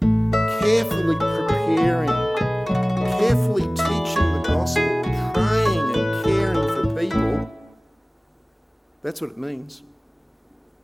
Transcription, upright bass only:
X:1
M:6/8
L:1/8
Q:3/8=68
K:A
V:1 name="Upright bass" clef=bass
A,,,2 A,,, A,,,2 A,, | B,,,2 B,,, B,,,2 B,, | E,,2 E,, E,,2 B,,, | A,,,2 A,,, A,,,2 A,, |
A,,, z4 z |]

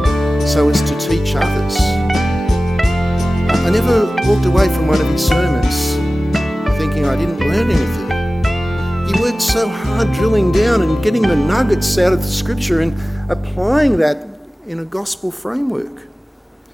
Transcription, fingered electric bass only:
X:1
M:4/4
L:1/8
Q:1/4=86
K:G
V:1 name="Fingered electric bass" clef=bass
D,,3 G,,,2 E,,,2 =F,,, | =F,,,4 C,, C,,2 ^C,, | D,,3 G,,,2 E,,,2 =F,,,- | =F,,,3 z C,, C,,3 |
G,,,8 |]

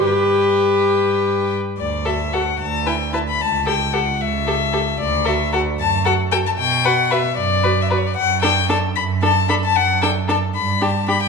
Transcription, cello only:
X:1
M:6/8
L:1/8
Q:3/8=75
K:G
V:1 name="Cello" clef=bass
G,,4- G,, z | [K:D] D,,3 D,,3 | C,,3 C,,3 | D,,3 F,,3 |
B,,3 F,,3 | [K:Dmix] F,,3 F,,3 | F,,3 G,,3 |]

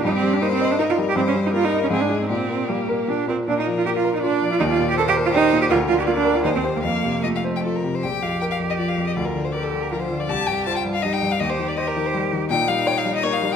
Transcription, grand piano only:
X:1
M:3/4
L:1/8
Q:1/4=160
K:Eb
V:1 name="Grand piano" clef=bass
G,, G, B, e E G, | G,, G, B, e A,, [Ee] | B,, B, G, B B,, [FB] | [K:Bb] B,, F, B, B F F, |
E,, B,, B, B G B,, | D,, D, B, B E,, [Gc] | F,, C, F, c F C, | B,,, F,, B F,, F, F,, |
D,, D, B D, F, D, | C,, G,, c G,, G, G,, | E,, E, c E, G, E, | [K:Ebmix] B,, G, d G, B, G, |]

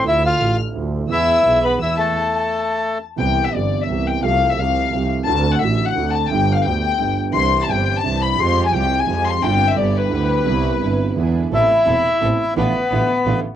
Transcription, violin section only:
X:1
M:3/4
L:1/16
Q:1/4=173
K:Ephr
V:1 name="Violin section"
e'2 f'4 z6 | e'6 b2 e'2 a2- | a8- a2 z2 | [K:C] g3 e d3 e3 g2 |
f3 e f6 z2 | a3 ^f e3 f3 a2 | g3 f g6 z2 | c'3 a g3 a3 b2 |
c'3 _a g3 a3 c'2 | g3 e d2 B6- | B8- B2 z2 | [K:Am] E12 |
B,8- B,2 z2 |]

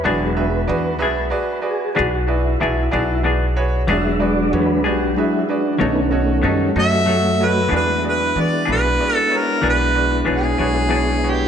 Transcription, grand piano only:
X:1
M:12/8
L:1/8
Q:3/8=63
K:Emix
V:1 name="Grand piano"
[FGBd] [FGBe] [FGBd] [FGBe] [FGBd] [FGBd] [FGBd] [FGBd] [FGBe] [FGBd] [FGBd] [FGBc] | [FGBd] [FGBd] [FGBc] [FGBd] [FGBe] [FGBd] [FAc^d] [FAcd] [FAcd] [FAcd] [FAcf] [FAcd] | [FGBd] [FGBd] [FGBd] [FGBd] [FGBd] [FGBc] [FGBd] [FGBd] [FGBc] [FGBc] [FGBc] [FGBc] |]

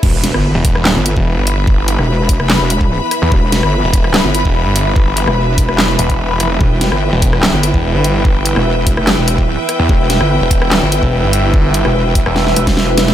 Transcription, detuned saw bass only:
X:1
M:4/4
L:1/16
Q:1/4=146
K:Em
V:1 name="Detuned saw bass" clef=bass
z4 z E,,,4 z2 E,,,2 G,,,3- | G,,,3 z12 E,, | z4 z E,,,4 z2 E,,,2 G,,,3- | G,,,3 z6 z E,,,4 =F,,,2 |
z4 z E,,,4 z2 E,,,2 G,,,3- | G,,,3 z12 E,, | z4 z E,,,4 z2 E,,,2 G,,,3- | G,,,3 z4 E,,,3 z6 |]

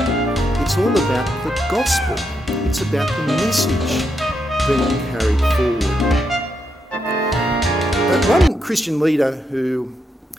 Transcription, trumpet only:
X:1
M:4/4
L:1/8
Q:"Swing" 1/4=198
K:Bbmix
V:1 name="Trumpet"
f d B F G A B G | A c f a g2 z2 | z3 e c e3 | z3 e c e3 |
z3 e d F A c | d f z6 | [K:Bb] z8 |]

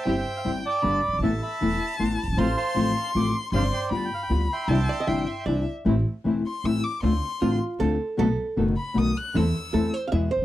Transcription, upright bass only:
X:1
M:3/4
L:1/16
Q:1/4=155
K:C
V:1 name="Upright bass" clef=bass
G,,,3/2 z2 z/2 G,,,3/2 z2 z/2 G,,,3/2 z ^F,,,/2 G,,,/2 _A,,,/2 | A,,,3/2 z2 z/2 E,,,3/2 z2 z/2 A,,,3/2 z ^F,,,/2 G,,,/2 _A,,,/2 | A,,,3/2 z2 z/2 A,,,3/2 z2 z/2 A,,,3/2 z2 z/2 | G,,,3/2 z2 z/2 G,,,3/2 z2 z/2 D,,3/2 z2 z/2 |
C,,3/2 z2 z/2 G,,,3/2 z2 z/2 C,,3/2 z2 z/2 | [K:Am] A,,,3/2 z2 z/2 E,,,3/2 z2 z/2 A,,,3/2 z2 z/2 | D,,3/2 z2 z/2 A,,,3/2 z2 z/2 D,,3/2 z2 z/2 | B,,,3/2 z2 z/2 ^F,,,3/2 z2 z/2 B,,,3/2 z2 z/2 |
E,,3/2 z2 z/2 E,,3/2 z2 z/2 E,,3/2 z ^F,,,/2 z |]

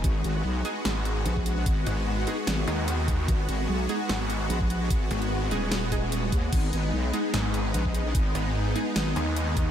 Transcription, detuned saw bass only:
X:1
M:4/4
L:1/8
Q:"Swing 16ths" 1/4=148
K:G#m
V:1 name="Detuned saw bass" clef=bass
z4 G,,,2 z2 | z G,,,2 z2 D,,3 | z4 G,,,2 z2 | z G,,,2 z4 z |
z4 G,,,2 z2 | z G,,,2 z2 D,,3 |]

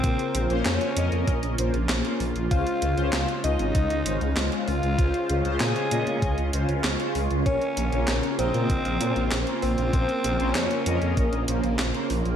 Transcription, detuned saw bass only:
X:1
M:4/4
L:1/16
Q:1/4=97
K:Bbm
V:1 name="Detuned saw bass" clef=bass
B,,, z B,,, B,,, F,, z F,, F,, B,,, B,,, B,,, B,,, B,,, z B,,, B,,, | D,, z D,, D,, D,, z D,, A,,, D,, D,, A,,, D,, D,, z D,, D,, | D,, z D,, D,, B,, z B,, B,, D,, D,, D,, D,, D,, z D,, D,, | B,,, z B,,, B,,, B,,, z B,,, B,, B,,, B,,, B,, B,,, B,,, z B,,, B,,, |
B,,, z B,,, B,,, F,, z F,, F,, B,,, B,,, B,,, B,,, B,,, z B,,, B,,, |]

